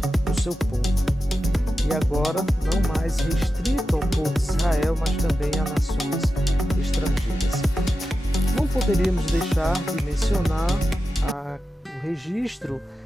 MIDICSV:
0, 0, Header, 1, 6, 480
1, 0, Start_track
1, 0, Tempo, 468750
1, 1105, Time_signature, 4, 2, 24, 8
1, 11589, End_track
2, 0, Start_track
2, 0, Title_t, "Synth texture"
2, 0, Program_c, 0, 99
2, 0, Note_on_c, 0, 73, 79
2, 11589, Note_off_c, 0, 73, 0
2, 11589, End_track
3, 0, Start_track
3, 0, Title_t, "Ambient pad"
3, 0, Program_c, 1, 92
3, 0, Note_on_c, 1, 61, 83
3, 0, Note_on_c, 1, 66, 65
3, 0, Note_on_c, 1, 78, 89
3, 11589, Note_off_c, 1, 61, 0
3, 11589, Note_off_c, 1, 66, 0
3, 11589, Note_off_c, 1, 78, 0
3, 11589, End_track
4, 0, Start_track
4, 0, Title_t, "Synth arpeggio sound"
4, 0, Program_c, 2, 84
4, 35, Note_on_c, 2, 49, 69
4, 67, Note_off_c, 2, 49, 0
4, 275, Note_on_c, 2, 54, 99
4, 307, Note_off_c, 2, 54, 0
4, 625, Note_on_c, 2, 57, 81
4, 648, Note_off_c, 2, 57, 0
4, 863, Note_on_c, 2, 54, 71
4, 922, Note_off_c, 2, 54, 0
4, 1103, Note_on_c, 2, 49, 82
4, 1143, Note_off_c, 2, 49, 0
4, 1344, Note_on_c, 2, 54, 97
4, 1383, Note_off_c, 2, 54, 0
4, 1712, Note_on_c, 2, 57, 72
4, 1733, Note_off_c, 2, 57, 0
4, 1953, Note_on_c, 2, 54, 71
4, 2003, Note_off_c, 2, 54, 0
4, 2192, Note_on_c, 2, 49, 78
4, 2226, Note_off_c, 2, 49, 0
4, 2433, Note_on_c, 2, 54, 106
4, 2466, Note_off_c, 2, 54, 0
4, 2785, Note_on_c, 2, 57, 73
4, 2808, Note_off_c, 2, 57, 0
4, 3024, Note_on_c, 2, 54, 78
4, 3082, Note_off_c, 2, 54, 0
4, 3265, Note_on_c, 2, 49, 78
4, 3303, Note_off_c, 2, 49, 0
4, 3505, Note_on_c, 2, 54, 101
4, 3543, Note_off_c, 2, 54, 0
4, 3874, Note_on_c, 2, 57, 75
4, 3894, Note_off_c, 2, 57, 0
4, 4114, Note_on_c, 2, 54, 74
4, 4163, Note_off_c, 2, 54, 0
4, 4354, Note_on_c, 2, 49, 79
4, 4387, Note_off_c, 2, 49, 0
4, 4595, Note_on_c, 2, 54, 100
4, 4627, Note_off_c, 2, 54, 0
4, 4945, Note_on_c, 2, 57, 83
4, 4968, Note_off_c, 2, 57, 0
4, 5185, Note_on_c, 2, 54, 75
4, 5243, Note_off_c, 2, 54, 0
4, 5424, Note_on_c, 2, 49, 83
4, 5463, Note_off_c, 2, 49, 0
4, 5664, Note_on_c, 2, 54, 99
4, 5703, Note_off_c, 2, 54, 0
4, 6033, Note_on_c, 2, 57, 73
4, 6054, Note_off_c, 2, 57, 0
4, 6273, Note_on_c, 2, 52, 99
4, 6307, Note_off_c, 2, 52, 0
4, 6513, Note_on_c, 2, 49, 79
4, 6546, Note_off_c, 2, 49, 0
4, 6753, Note_on_c, 2, 54, 101
4, 6803, Note_off_c, 2, 54, 0
4, 6863, Note_on_c, 2, 54, 102
4, 6903, Note_off_c, 2, 54, 0
4, 7233, Note_on_c, 2, 57, 74
4, 7254, Note_off_c, 2, 57, 0
4, 7474, Note_on_c, 2, 54, 74
4, 7523, Note_off_c, 2, 54, 0
4, 7713, Note_on_c, 2, 49, 74
4, 7746, Note_off_c, 2, 49, 0
4, 7954, Note_on_c, 2, 54, 98
4, 7987, Note_off_c, 2, 54, 0
4, 8304, Note_on_c, 2, 57, 84
4, 8328, Note_off_c, 2, 57, 0
4, 8544, Note_on_c, 2, 54, 72
4, 8602, Note_off_c, 2, 54, 0
4, 8784, Note_on_c, 2, 49, 82
4, 8823, Note_off_c, 2, 49, 0
4, 9024, Note_on_c, 2, 54, 97
4, 9063, Note_off_c, 2, 54, 0
4, 9394, Note_on_c, 2, 57, 75
4, 9414, Note_off_c, 2, 57, 0
4, 9634, Note_on_c, 2, 54, 72
4, 9684, Note_off_c, 2, 54, 0
4, 9873, Note_on_c, 2, 49, 76
4, 9906, Note_off_c, 2, 49, 0
4, 10112, Note_on_c, 2, 54, 102
4, 10146, Note_off_c, 2, 54, 0
4, 10463, Note_on_c, 2, 57, 75
4, 10487, Note_off_c, 2, 57, 0
4, 10703, Note_on_c, 2, 54, 84
4, 10762, Note_off_c, 2, 54, 0
4, 10943, Note_on_c, 2, 49, 76
4, 10983, Note_off_c, 2, 49, 0
4, 11184, Note_on_c, 2, 54, 101
4, 11223, Note_off_c, 2, 54, 0
4, 11553, Note_on_c, 2, 57, 75
4, 11574, Note_off_c, 2, 57, 0
4, 11589, End_track
5, 0, Start_track
5, 0, Title_t, "Sub bass"
5, 0, Program_c, 3, 38
5, 275, Note_on_c, 3, 30, 90
5, 344, Note_off_c, 3, 30, 0
5, 754, Note_on_c, 3, 30, 91
5, 1039, Note_off_c, 3, 30, 0
5, 1104, Note_on_c, 3, 30, 98
5, 1397, Note_off_c, 3, 30, 0
5, 1474, Note_on_c, 3, 30, 80
5, 1759, Note_off_c, 3, 30, 0
5, 1823, Note_on_c, 3, 30, 99
5, 1905, Note_off_c, 3, 30, 0
5, 2194, Note_on_c, 3, 30, 94
5, 2263, Note_off_c, 3, 30, 0
5, 2674, Note_on_c, 3, 30, 91
5, 2959, Note_off_c, 3, 30, 0
5, 3024, Note_on_c, 3, 30, 98
5, 3317, Note_off_c, 3, 30, 0
5, 3394, Note_on_c, 3, 30, 80
5, 3679, Note_off_c, 3, 30, 0
5, 3744, Note_on_c, 3, 30, 98
5, 3826, Note_off_c, 3, 30, 0
5, 4114, Note_on_c, 3, 30, 93
5, 4184, Note_off_c, 3, 30, 0
5, 4593, Note_on_c, 3, 30, 91
5, 4878, Note_off_c, 3, 30, 0
5, 4944, Note_on_c, 3, 30, 97
5, 5237, Note_off_c, 3, 30, 0
5, 5314, Note_on_c, 3, 30, 79
5, 5599, Note_off_c, 3, 30, 0
5, 5664, Note_on_c, 3, 30, 99
5, 5746, Note_off_c, 3, 30, 0
5, 6035, Note_on_c, 3, 30, 93
5, 6104, Note_off_c, 3, 30, 0
5, 6516, Note_on_c, 3, 30, 97
5, 6800, Note_off_c, 3, 30, 0
5, 6865, Note_on_c, 3, 30, 98
5, 7157, Note_off_c, 3, 30, 0
5, 7236, Note_on_c, 3, 30, 75
5, 7520, Note_off_c, 3, 30, 0
5, 7586, Note_on_c, 3, 30, 99
5, 7667, Note_off_c, 3, 30, 0
5, 7955, Note_on_c, 3, 30, 99
5, 8024, Note_off_c, 3, 30, 0
5, 8434, Note_on_c, 3, 30, 94
5, 8719, Note_off_c, 3, 30, 0
5, 8784, Note_on_c, 3, 30, 97
5, 9077, Note_off_c, 3, 30, 0
5, 9154, Note_on_c, 3, 30, 80
5, 9439, Note_off_c, 3, 30, 0
5, 9505, Note_on_c, 3, 30, 99
5, 9586, Note_off_c, 3, 30, 0
5, 9875, Note_on_c, 3, 30, 92
5, 9944, Note_off_c, 3, 30, 0
5, 10356, Note_on_c, 3, 30, 96
5, 10640, Note_off_c, 3, 30, 0
5, 10705, Note_on_c, 3, 30, 94
5, 10998, Note_off_c, 3, 30, 0
5, 11074, Note_on_c, 3, 30, 80
5, 11359, Note_off_c, 3, 30, 0
5, 11426, Note_on_c, 3, 30, 99
5, 11507, Note_off_c, 3, 30, 0
5, 11589, End_track
6, 0, Start_track
6, 0, Title_t, "Drums"
6, 28, Note_on_c, 9, 82, 68
6, 34, Note_on_c, 9, 77, 50
6, 130, Note_off_c, 9, 82, 0
6, 137, Note_off_c, 9, 77, 0
6, 143, Note_on_c, 9, 82, 56
6, 144, Note_on_c, 9, 36, 109
6, 245, Note_off_c, 9, 82, 0
6, 246, Note_off_c, 9, 36, 0
6, 274, Note_on_c, 9, 56, 66
6, 274, Note_on_c, 9, 64, 81
6, 274, Note_on_c, 9, 77, 69
6, 274, Note_on_c, 9, 82, 38
6, 376, Note_off_c, 9, 56, 0
6, 376, Note_off_c, 9, 64, 0
6, 376, Note_off_c, 9, 77, 0
6, 376, Note_off_c, 9, 82, 0
6, 384, Note_on_c, 9, 36, 56
6, 384, Note_on_c, 9, 46, 86
6, 486, Note_off_c, 9, 36, 0
6, 487, Note_off_c, 9, 46, 0
6, 521, Note_on_c, 9, 82, 69
6, 623, Note_off_c, 9, 82, 0
6, 624, Note_on_c, 9, 36, 107
6, 624, Note_on_c, 9, 82, 65
6, 726, Note_off_c, 9, 36, 0
6, 727, Note_off_c, 9, 82, 0
6, 753, Note_on_c, 9, 82, 38
6, 856, Note_off_c, 9, 82, 0
6, 863, Note_on_c, 9, 46, 88
6, 966, Note_off_c, 9, 46, 0
6, 993, Note_on_c, 9, 82, 72
6, 1095, Note_off_c, 9, 82, 0
6, 1104, Note_on_c, 9, 36, 115
6, 1105, Note_on_c, 9, 82, 62
6, 1206, Note_off_c, 9, 36, 0
6, 1207, Note_off_c, 9, 82, 0
6, 1239, Note_on_c, 9, 82, 39
6, 1342, Note_off_c, 9, 82, 0
6, 1343, Note_on_c, 9, 46, 90
6, 1446, Note_off_c, 9, 46, 0
6, 1472, Note_on_c, 9, 64, 81
6, 1477, Note_on_c, 9, 82, 84
6, 1575, Note_off_c, 9, 64, 0
6, 1579, Note_off_c, 9, 82, 0
6, 1579, Note_on_c, 9, 82, 66
6, 1583, Note_on_c, 9, 56, 67
6, 1584, Note_on_c, 9, 36, 117
6, 1681, Note_off_c, 9, 82, 0
6, 1686, Note_off_c, 9, 36, 0
6, 1686, Note_off_c, 9, 56, 0
6, 1709, Note_on_c, 9, 82, 36
6, 1812, Note_off_c, 9, 82, 0
6, 1823, Note_on_c, 9, 46, 89
6, 1926, Note_off_c, 9, 46, 0
6, 1953, Note_on_c, 9, 77, 55
6, 1953, Note_on_c, 9, 82, 75
6, 2055, Note_off_c, 9, 77, 0
6, 2056, Note_off_c, 9, 82, 0
6, 2062, Note_on_c, 9, 82, 60
6, 2064, Note_on_c, 9, 36, 116
6, 2164, Note_off_c, 9, 82, 0
6, 2166, Note_off_c, 9, 36, 0
6, 2191, Note_on_c, 9, 82, 43
6, 2293, Note_off_c, 9, 82, 0
6, 2303, Note_on_c, 9, 46, 92
6, 2303, Note_on_c, 9, 77, 53
6, 2405, Note_off_c, 9, 46, 0
6, 2406, Note_off_c, 9, 77, 0
6, 2432, Note_on_c, 9, 82, 87
6, 2534, Note_off_c, 9, 82, 0
6, 2543, Note_on_c, 9, 36, 111
6, 2544, Note_on_c, 9, 82, 62
6, 2646, Note_off_c, 9, 36, 0
6, 2646, Note_off_c, 9, 82, 0
6, 2674, Note_on_c, 9, 82, 41
6, 2777, Note_off_c, 9, 82, 0
6, 2782, Note_on_c, 9, 46, 93
6, 2885, Note_off_c, 9, 46, 0
6, 2905, Note_on_c, 9, 82, 78
6, 2914, Note_on_c, 9, 56, 63
6, 2914, Note_on_c, 9, 64, 80
6, 2914, Note_on_c, 9, 77, 57
6, 3008, Note_off_c, 9, 82, 0
6, 3016, Note_off_c, 9, 56, 0
6, 3016, Note_off_c, 9, 64, 0
6, 3016, Note_off_c, 9, 77, 0
6, 3020, Note_on_c, 9, 82, 67
6, 3023, Note_on_c, 9, 36, 118
6, 3122, Note_off_c, 9, 82, 0
6, 3126, Note_off_c, 9, 36, 0
6, 3159, Note_on_c, 9, 82, 42
6, 3262, Note_off_c, 9, 82, 0
6, 3263, Note_on_c, 9, 46, 95
6, 3365, Note_off_c, 9, 46, 0
6, 3386, Note_on_c, 9, 82, 78
6, 3393, Note_on_c, 9, 64, 74
6, 3488, Note_off_c, 9, 82, 0
6, 3496, Note_off_c, 9, 64, 0
6, 3498, Note_on_c, 9, 82, 74
6, 3503, Note_on_c, 9, 36, 115
6, 3601, Note_off_c, 9, 82, 0
6, 3606, Note_off_c, 9, 36, 0
6, 3632, Note_on_c, 9, 82, 40
6, 3734, Note_off_c, 9, 82, 0
6, 3742, Note_on_c, 9, 46, 96
6, 3845, Note_off_c, 9, 46, 0
6, 3871, Note_on_c, 9, 82, 77
6, 3874, Note_on_c, 9, 77, 53
6, 3973, Note_off_c, 9, 82, 0
6, 3977, Note_off_c, 9, 77, 0
6, 3982, Note_on_c, 9, 82, 68
6, 3983, Note_on_c, 9, 36, 122
6, 4085, Note_off_c, 9, 82, 0
6, 4086, Note_off_c, 9, 36, 0
6, 4110, Note_on_c, 9, 82, 41
6, 4114, Note_on_c, 9, 64, 79
6, 4114, Note_on_c, 9, 77, 74
6, 4212, Note_off_c, 9, 82, 0
6, 4217, Note_off_c, 9, 64, 0
6, 4217, Note_off_c, 9, 77, 0
6, 4223, Note_on_c, 9, 36, 59
6, 4223, Note_on_c, 9, 46, 98
6, 4225, Note_on_c, 9, 56, 61
6, 4326, Note_off_c, 9, 36, 0
6, 4326, Note_off_c, 9, 46, 0
6, 4328, Note_off_c, 9, 56, 0
6, 4352, Note_on_c, 9, 82, 81
6, 4454, Note_off_c, 9, 82, 0
6, 4463, Note_on_c, 9, 36, 119
6, 4465, Note_on_c, 9, 82, 61
6, 4566, Note_off_c, 9, 36, 0
6, 4568, Note_off_c, 9, 82, 0
6, 4597, Note_on_c, 9, 82, 38
6, 4699, Note_off_c, 9, 82, 0
6, 4703, Note_on_c, 9, 46, 94
6, 4806, Note_off_c, 9, 46, 0
6, 4832, Note_on_c, 9, 82, 71
6, 4935, Note_off_c, 9, 82, 0
6, 4944, Note_on_c, 9, 36, 120
6, 4944, Note_on_c, 9, 82, 67
6, 5046, Note_off_c, 9, 36, 0
6, 5046, Note_off_c, 9, 82, 0
6, 5080, Note_on_c, 9, 82, 40
6, 5183, Note_off_c, 9, 82, 0
6, 5183, Note_on_c, 9, 46, 89
6, 5285, Note_off_c, 9, 46, 0
6, 5314, Note_on_c, 9, 64, 72
6, 5316, Note_on_c, 9, 82, 72
6, 5416, Note_off_c, 9, 64, 0
6, 5419, Note_off_c, 9, 82, 0
6, 5422, Note_on_c, 9, 82, 65
6, 5424, Note_on_c, 9, 36, 116
6, 5524, Note_off_c, 9, 82, 0
6, 5526, Note_off_c, 9, 36, 0
6, 5554, Note_on_c, 9, 56, 58
6, 5557, Note_on_c, 9, 82, 36
6, 5657, Note_off_c, 9, 56, 0
6, 5660, Note_off_c, 9, 82, 0
6, 5663, Note_on_c, 9, 46, 91
6, 5766, Note_off_c, 9, 46, 0
6, 5794, Note_on_c, 9, 77, 52
6, 5800, Note_on_c, 9, 82, 74
6, 5896, Note_off_c, 9, 77, 0
6, 5902, Note_off_c, 9, 82, 0
6, 5904, Note_on_c, 9, 36, 114
6, 5906, Note_on_c, 9, 82, 65
6, 6007, Note_off_c, 9, 36, 0
6, 6008, Note_off_c, 9, 82, 0
6, 6037, Note_on_c, 9, 82, 38
6, 6139, Note_off_c, 9, 82, 0
6, 6144, Note_on_c, 9, 46, 94
6, 6145, Note_on_c, 9, 77, 51
6, 6247, Note_off_c, 9, 46, 0
6, 6247, Note_off_c, 9, 77, 0
6, 6266, Note_on_c, 9, 82, 74
6, 6369, Note_off_c, 9, 82, 0
6, 6384, Note_on_c, 9, 36, 114
6, 6389, Note_on_c, 9, 82, 63
6, 6486, Note_off_c, 9, 36, 0
6, 6492, Note_off_c, 9, 82, 0
6, 6515, Note_on_c, 9, 82, 38
6, 6618, Note_off_c, 9, 82, 0
6, 6624, Note_on_c, 9, 46, 91
6, 6726, Note_off_c, 9, 46, 0
6, 6753, Note_on_c, 9, 64, 76
6, 6753, Note_on_c, 9, 77, 54
6, 6755, Note_on_c, 9, 82, 74
6, 6856, Note_off_c, 9, 64, 0
6, 6856, Note_off_c, 9, 77, 0
6, 6857, Note_off_c, 9, 82, 0
6, 6863, Note_on_c, 9, 82, 64
6, 6864, Note_on_c, 9, 36, 114
6, 6871, Note_on_c, 9, 51, 78
6, 6965, Note_off_c, 9, 82, 0
6, 6966, Note_off_c, 9, 36, 0
6, 6973, Note_off_c, 9, 51, 0
6, 7001, Note_on_c, 9, 82, 36
6, 7100, Note_on_c, 9, 51, 73
6, 7103, Note_off_c, 9, 82, 0
6, 7104, Note_on_c, 9, 46, 89
6, 7202, Note_off_c, 9, 51, 0
6, 7206, Note_off_c, 9, 46, 0
6, 7226, Note_on_c, 9, 82, 73
6, 7231, Note_on_c, 9, 51, 39
6, 7233, Note_on_c, 9, 64, 75
6, 7328, Note_off_c, 9, 82, 0
6, 7334, Note_off_c, 9, 51, 0
6, 7335, Note_off_c, 9, 64, 0
6, 7343, Note_on_c, 9, 38, 121
6, 7344, Note_on_c, 9, 26, 80
6, 7344, Note_on_c, 9, 36, 116
6, 7344, Note_on_c, 9, 82, 71
6, 7445, Note_off_c, 9, 38, 0
6, 7447, Note_off_c, 9, 26, 0
6, 7447, Note_off_c, 9, 36, 0
6, 7447, Note_off_c, 9, 82, 0
6, 7472, Note_on_c, 9, 82, 37
6, 7575, Note_off_c, 9, 82, 0
6, 7583, Note_on_c, 9, 46, 86
6, 7585, Note_on_c, 9, 51, 64
6, 7686, Note_off_c, 9, 46, 0
6, 7687, Note_off_c, 9, 51, 0
6, 7706, Note_on_c, 9, 82, 79
6, 7713, Note_on_c, 9, 77, 54
6, 7718, Note_on_c, 9, 38, 39
6, 7808, Note_off_c, 9, 82, 0
6, 7816, Note_off_c, 9, 77, 0
6, 7819, Note_on_c, 9, 82, 62
6, 7820, Note_off_c, 9, 38, 0
6, 7822, Note_on_c, 9, 51, 80
6, 7824, Note_on_c, 9, 36, 118
6, 7922, Note_off_c, 9, 82, 0
6, 7925, Note_off_c, 9, 51, 0
6, 7927, Note_off_c, 9, 36, 0
6, 7950, Note_on_c, 9, 82, 38
6, 7953, Note_on_c, 9, 38, 34
6, 7954, Note_on_c, 9, 56, 60
6, 7954, Note_on_c, 9, 64, 74
6, 7954, Note_on_c, 9, 77, 68
6, 8052, Note_off_c, 9, 82, 0
6, 8056, Note_off_c, 9, 38, 0
6, 8056, Note_off_c, 9, 56, 0
6, 8056, Note_off_c, 9, 64, 0
6, 8056, Note_off_c, 9, 77, 0
6, 8056, Note_on_c, 9, 51, 63
6, 8064, Note_on_c, 9, 36, 61
6, 8064, Note_on_c, 9, 46, 92
6, 8159, Note_off_c, 9, 51, 0
6, 8167, Note_off_c, 9, 36, 0
6, 8167, Note_off_c, 9, 46, 0
6, 8192, Note_on_c, 9, 82, 83
6, 8203, Note_on_c, 9, 38, 57
6, 8295, Note_off_c, 9, 82, 0
6, 8304, Note_off_c, 9, 38, 0
6, 8304, Note_on_c, 9, 26, 82
6, 8304, Note_on_c, 9, 36, 117
6, 8304, Note_on_c, 9, 38, 104
6, 8305, Note_on_c, 9, 82, 65
6, 8406, Note_off_c, 9, 26, 0
6, 8406, Note_off_c, 9, 36, 0
6, 8406, Note_off_c, 9, 38, 0
6, 8407, Note_off_c, 9, 82, 0
6, 8432, Note_on_c, 9, 51, 42
6, 8436, Note_on_c, 9, 82, 38
6, 8534, Note_off_c, 9, 51, 0
6, 8538, Note_off_c, 9, 82, 0
6, 8541, Note_on_c, 9, 51, 70
6, 8543, Note_on_c, 9, 46, 86
6, 8644, Note_off_c, 9, 51, 0
6, 8646, Note_off_c, 9, 46, 0
6, 8677, Note_on_c, 9, 51, 40
6, 8677, Note_on_c, 9, 82, 77
6, 8780, Note_off_c, 9, 51, 0
6, 8780, Note_off_c, 9, 82, 0
6, 8784, Note_on_c, 9, 36, 110
6, 8784, Note_on_c, 9, 82, 62
6, 8787, Note_on_c, 9, 51, 81
6, 8886, Note_off_c, 9, 36, 0
6, 8886, Note_off_c, 9, 82, 0
6, 8889, Note_off_c, 9, 51, 0
6, 8915, Note_on_c, 9, 82, 38
6, 9018, Note_off_c, 9, 82, 0
6, 9023, Note_on_c, 9, 46, 89
6, 9024, Note_on_c, 9, 51, 64
6, 9125, Note_off_c, 9, 46, 0
6, 9126, Note_off_c, 9, 51, 0
6, 9153, Note_on_c, 9, 64, 77
6, 9153, Note_on_c, 9, 82, 72
6, 9256, Note_off_c, 9, 64, 0
6, 9256, Note_off_c, 9, 82, 0
6, 9262, Note_on_c, 9, 26, 75
6, 9263, Note_on_c, 9, 51, 80
6, 9263, Note_on_c, 9, 82, 62
6, 9264, Note_on_c, 9, 36, 117
6, 9264, Note_on_c, 9, 56, 64
6, 9271, Note_on_c, 9, 38, 108
6, 9365, Note_off_c, 9, 26, 0
6, 9365, Note_off_c, 9, 51, 0
6, 9366, Note_off_c, 9, 36, 0
6, 9366, Note_off_c, 9, 82, 0
6, 9367, Note_off_c, 9, 56, 0
6, 9373, Note_off_c, 9, 38, 0
6, 9392, Note_on_c, 9, 82, 38
6, 9495, Note_off_c, 9, 82, 0
6, 9504, Note_on_c, 9, 46, 86
6, 9512, Note_off_c, 9, 46, 0
6, 9512, Note_on_c, 9, 46, 71
6, 9614, Note_off_c, 9, 46, 0
6, 9634, Note_on_c, 9, 77, 50
6, 9636, Note_on_c, 9, 82, 77
6, 9736, Note_off_c, 9, 77, 0
6, 9738, Note_off_c, 9, 82, 0
6, 9743, Note_on_c, 9, 51, 85
6, 9744, Note_on_c, 9, 36, 111
6, 9750, Note_on_c, 9, 82, 62
6, 9846, Note_off_c, 9, 51, 0
6, 9847, Note_off_c, 9, 36, 0
6, 9852, Note_off_c, 9, 82, 0
6, 9875, Note_on_c, 9, 82, 39
6, 9977, Note_off_c, 9, 82, 0
6, 9984, Note_on_c, 9, 77, 48
6, 9985, Note_on_c, 9, 46, 84
6, 9986, Note_on_c, 9, 51, 61
6, 10087, Note_off_c, 9, 46, 0
6, 10087, Note_off_c, 9, 77, 0
6, 10088, Note_off_c, 9, 51, 0
6, 10117, Note_on_c, 9, 82, 72
6, 10122, Note_on_c, 9, 51, 39
6, 10220, Note_off_c, 9, 82, 0
6, 10224, Note_off_c, 9, 51, 0
6, 10224, Note_on_c, 9, 26, 86
6, 10224, Note_on_c, 9, 36, 104
6, 10226, Note_on_c, 9, 38, 102
6, 10232, Note_on_c, 9, 82, 66
6, 10326, Note_off_c, 9, 26, 0
6, 10327, Note_off_c, 9, 36, 0
6, 10329, Note_off_c, 9, 38, 0
6, 10334, Note_off_c, 9, 82, 0
6, 10350, Note_on_c, 9, 82, 38
6, 10357, Note_on_c, 9, 38, 43
6, 10452, Note_off_c, 9, 82, 0
6, 10459, Note_off_c, 9, 38, 0
6, 10462, Note_on_c, 9, 51, 68
6, 10464, Note_on_c, 9, 46, 86
6, 10564, Note_off_c, 9, 51, 0
6, 10566, Note_off_c, 9, 46, 0
6, 10589, Note_on_c, 9, 82, 68
6, 10594, Note_on_c, 9, 56, 64
6, 10594, Note_on_c, 9, 64, 75
6, 10594, Note_on_c, 9, 77, 55
6, 10692, Note_off_c, 9, 82, 0
6, 10696, Note_off_c, 9, 56, 0
6, 10696, Note_off_c, 9, 64, 0
6, 10696, Note_off_c, 9, 77, 0
6, 10704, Note_on_c, 9, 36, 111
6, 10707, Note_on_c, 9, 51, 81
6, 10708, Note_on_c, 9, 82, 62
6, 10807, Note_off_c, 9, 36, 0
6, 10810, Note_off_c, 9, 51, 0
6, 10811, Note_off_c, 9, 82, 0
6, 10832, Note_on_c, 9, 82, 34
6, 10934, Note_off_c, 9, 82, 0
6, 10945, Note_on_c, 9, 46, 83
6, 10946, Note_on_c, 9, 51, 67
6, 11047, Note_off_c, 9, 46, 0
6, 11049, Note_off_c, 9, 51, 0
6, 11068, Note_on_c, 9, 51, 41
6, 11074, Note_on_c, 9, 64, 79
6, 11076, Note_on_c, 9, 82, 68
6, 11171, Note_off_c, 9, 51, 0
6, 11176, Note_off_c, 9, 64, 0
6, 11178, Note_off_c, 9, 82, 0
6, 11184, Note_on_c, 9, 36, 111
6, 11185, Note_on_c, 9, 26, 86
6, 11186, Note_on_c, 9, 82, 64
6, 11189, Note_on_c, 9, 38, 105
6, 11287, Note_off_c, 9, 36, 0
6, 11288, Note_off_c, 9, 26, 0
6, 11289, Note_off_c, 9, 82, 0
6, 11292, Note_off_c, 9, 38, 0
6, 11317, Note_on_c, 9, 82, 38
6, 11419, Note_off_c, 9, 82, 0
6, 11425, Note_on_c, 9, 46, 82
6, 11426, Note_on_c, 9, 51, 66
6, 11527, Note_off_c, 9, 46, 0
6, 11529, Note_off_c, 9, 51, 0
6, 11554, Note_on_c, 9, 77, 49
6, 11555, Note_on_c, 9, 38, 39
6, 11555, Note_on_c, 9, 82, 72
6, 11589, Note_off_c, 9, 38, 0
6, 11589, Note_off_c, 9, 77, 0
6, 11589, Note_off_c, 9, 82, 0
6, 11589, End_track
0, 0, End_of_file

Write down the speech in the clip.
do seu povo e agora não mais restrito ao povo de Israel, mas também a nações estrangeiras. Não poderíamos deixar de mencionar a, o registro